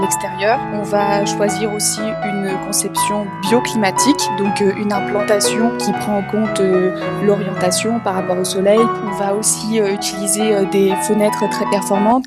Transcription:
0.02 C#2 A5
0.51 E3 A3 E4 G#5
1.00 E3 A3 E4 A5
1.23 G#5
1.47 A1 F#5
1.97 E3 C#4 E4 E5
2.22 F#5
2.49 E3 C#4 E4 G#5
2.96 A1 B5
3.45 C#3 C#4 F#4 A5
3.96 C#3 C#4 F#4 B5
4.20 A5
4.45 B1 G#5
4.94 D#3 B3 F#4 F#5
5.19 D#5
5.44 D#3 B3 F#4 B4
5.81 G#5
5.93 C#2 F#5
6.45 E3 G#3 E4 E5
6.73 D#5
7.01 A1 E3 F#3 F#4 C#5
7.56 B1 E5
8.17 D#3 F#3 F#4 D#5
8.77 D#3 F#3 F#4 F#5 C#6
9.07 E5 G#5 B5
9.33 E2
9.85 E3 G#3 E4 G#5
9.98 F#5
10.13 E5
10.40 E3 G#3 E4 F#5
10.65 G#5
10.90 E2 D#5 F#5 A5
11.28 B5
11.41 F#3 B3 D#4 A5
11.54 C#6
11.66 B5
11.94 F#3 B3 D#4 D#5 F#5 A5

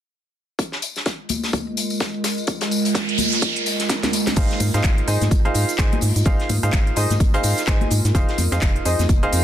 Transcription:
0.59 G#3, kick, closed hi-hat, tambourine
0.72 snare
0.77 F4
0.82 closed hi-hat, tambourine
0.96 snare, closed hi-hat, tambourine
1.03 A#4, kick, snare, closed hi-hat, tambourine
1.20 D#5, closed hi-hat
1.29 closed hi-hat, tambourine, high conga
1.43 snare, closed hi-hat, tambourine
1.53 kick, closed hi-hat, tambourine, high conga
1.67 closed hi-hat
1.77 closed hi-hat, tambourine
1.90 closed hi-hat, tambourine
2.00 kick, snare, closed hi-hat, tambourine
2.14 closed hi-hat
2.24 snare, closed hi-hat, tambourine
2.38 closed hi-hat, tambourine
2.47 kick, closed hi-hat, tambourine, noise sweep
2.61 snare, closed hi-hat
2.71 closed hi-hat, tambourine
2.85 closed hi-hat, tambourine
2.95 kick, snare, closed hi-hat, tambourine
3.09 closed hi-hat
3.18 closed hi-hat, tambourine, high conga
3.32 snare, closed hi-hat, tambourine
3.42 kick, closed hi-hat, tambourine
3.56 closed hi-hat
3.66 closed hi-hat, tambourine
3.79 snare, closed hi-hat, tambourine
3.89 kick, snare, closed hi-hat
4.03 snare, closed hi-hat, high conga
4.13 closed hi-hat, tambourine
4.27 snare, closed hi-hat, tambourine, high conga
4.36 G#1 D#4 G#4 C5 F5, kick, closed hi-hat, tambourine, crash, shaker
4.51 snare, closed hi-hat
4.60 G#2, closed hi-hat, open hi-hat, tambourine, high conga, shaker
4.74 G#2 D#4 G#4 C5 F5, snare, closed hi-hat, tambourine, shaker
4.83 G#1, kick, snare, clap, closed hi-hat, tambourine, shaker
4.98 closed hi-hat
5.08 G#2 D#4 G#4 C5 D#5, closed hi-hat, open hi-hat, tambourine, shaker
5.21 G#2, snare, closed hi-hat, tambourine, high conga, shaker
5.31 G#1, kick, closed hi-hat, tambourine, shaker
5.45 D#4 G#4 C5 F5, closed hi-hat
5.54 G#2, closed hi-hat, open hi-hat, tambourine, shaker
5.69 closed hi-hat, tambourine, shaker
5.78 G#1 D#4 G#4 C5 G#5, kick, snare, clap, closed hi-hat, shaker
5.92 closed hi-hat, high conga
6.01 G#2, open hi-hat, tambourine, shaker
6.16 G#2, closed hi-hat, tambourine, shaker
6.26 G#1 D#4 G#4 C5 F5, kick, closed hi-hat, tambourine, shaker
6.40 snare, closed hi-hat
6.49 G#2, closed hi-hat, open hi-hat, tambourine, high conga, shaker
6.63 G#2 D#4 G#4 C5 F5, closed hi-hat, tambourine, shaker
6.72 G#1, kick, snare, clap, closed hi-hat, tambourine, shaker
6.87 closed hi-hat
6.96 G#2 D#4 G#4 C5 D#5, closed hi-hat, open hi-hat, tambourine, shaker
7.10 G#2, snare, closed hi-hat, tambourine, high conga, shaker
7.20 G#1, kick, closed hi-hat, tambourine, shaker
7.34 D#4 G#4 C5 F5, closed hi-hat
7.43 G#2, closed hi-hat, open hi-hat, tambourine, shaker
7.57 snare, closed hi-hat, tambourine, shaker
7.67 G#1 D#4 G#4 C5 G#5, kick, snare, clap, closed hi-hat, shaker
7.81 closed hi-hat, high conga
7.91 G#2, closed hi-hat, open hi-hat, tambourine, shaker
8.04 G#2, snare, closed hi-hat, tambourine, shaker
8.15 F1 D#4 G#4 C5 F5, kick, closed hi-hat, tambourine, shaker
8.29 snare, closed hi-hat
8.38 F2, closed hi-hat, open hi-hat, tambourine, high conga, shaker
8.51 F2 D#4 G#4 C5 F5, snare, closed hi-hat, tambourine, shaker
8.61 F1, kick, snare, clap, closed hi-hat, tambourine, shaker
8.76 closed hi-hat
8.85 F2 D#4 G#4 C5 D#5, closed hi-hat, open hi-hat, tambourine, shaker
8.99 F2, snare, closed hi-hat, tambourine, high conga, shaker
9.09 F1, kick, closed hi-hat, tambourine, shaker
9.23 D#4 G#4 C5 F5, closed hi-hat
9.32 F2, closed hi-hat, open hi-hat, tambourine, shaker

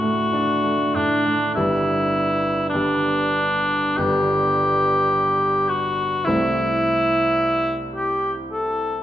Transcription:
Already playing: A2 A3 F#4
0.02 A3
0.33 D4
0.64 A3
0.95 A2 D4
1.26 A3
1.55 G1 G3 B3 D4 E4
2.70 D4
2.74 G1 G3 B3 D4
3.98 G1 G3 B3 D4 G4
5.69 F#4
6.25 C2 A3 C4 E4
7.96 G4
8.52 A4

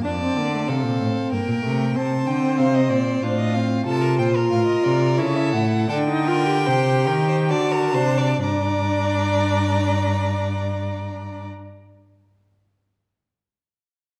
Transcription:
0.04 F2 D4 D5 A5
0.21 C4
0.37 D3 A#3
0.53 A3
0.68 C3 C4 A4 F5
0.84 A#2
1.00 A2
1.32 G2 A#3 A#4 G5
1.48 A#2
1.64 C3 A3
1.96 C3 C4 C5 A5
2.27 D3 G5
2.58 C3 F5
2.75 D#5
2.90 A#2 D5
3.22 A2 D4 F4 C5
3.38 D#5
3.54 C4 F5
3.86 C3 F4 A4 A5
4.01 A#4
4.19 A#2 C5 G5
4.35 A#4
4.50 A2 F5
4.66 D#5
4.84 C3 D5
5.18 C#3 E4 A4 C#5
5.36 E5
5.54 A2 F#5
5.89 D3 D4 A4 G5
6.09 D#4
6.27 F4 A#4
6.47 G4
6.66 C3 C5
7.07 D#3 A#4
7.28 C5
7.50 D3 F#4 D5 A5
7.72 A#4
7.94 C3 D4 C5
8.18 D5
8.41 G2 D4 D5 A#5

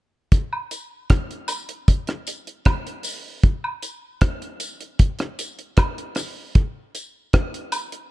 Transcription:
0.32 kick, closed hi-hat
0.53 high woodblock
0.71 closed hi-hat, tambourine
1.10 kick, cross-stick, closed hi-hat
1.31 closed hi-hat
1.48 closed hi-hat, tambourine, high woodblock
1.69 closed hi-hat
1.88 kick, closed hi-hat
2.07 cross-stick, closed hi-hat
2.27 closed hi-hat, tambourine
2.47 closed hi-hat
2.65 kick, cross-stick, closed hi-hat, high woodblock
2.87 closed hi-hat
3.03 open hi-hat, tambourine
3.43 kick, closed hi-hat
3.64 high woodblock
3.82 closed hi-hat, tambourine
4.21 kick, cross-stick, closed hi-hat
4.42 closed hi-hat
4.60 closed hi-hat, tambourine
4.81 closed hi-hat
4.99 kick, closed hi-hat
5.19 cross-stick, closed hi-hat
5.39 closed hi-hat, tambourine
5.59 closed hi-hat
5.77 kick, cross-stick, closed hi-hat, high woodblock
5.98 closed hi-hat
6.15 cross-stick, open hi-hat, tambourine
6.55 kick, closed hi-hat
6.95 closed hi-hat, tambourine
7.33 kick, cross-stick, closed hi-hat
7.54 closed hi-hat
7.72 closed hi-hat, tambourine, high woodblock
7.92 closed hi-hat

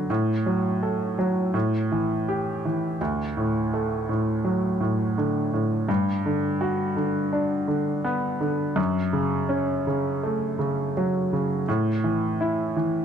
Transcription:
Already playing: D3 F#3 B3
0.10 A2
0.46 F#3
0.83 A4
1.19 F#3
1.54 A2
1.92 E3
2.28 G4
2.65 E3
3.01 D2
3.37 A2
3.74 A3
4.09 A2
4.44 F#3
4.80 A2
5.18 D3
5.53 A2
5.89 G2
6.26 D3
6.61 F#4
6.96 D3
7.33 D4
7.68 D3
8.04 B3
8.41 D3
8.76 F#2
9.13 C#3
9.49 C#4
9.87 C#3
10.23 A3
10.59 C#3
10.97 F#3
11.33 C#3
11.68 A2
12.04 E3
12.41 E4
12.77 E3

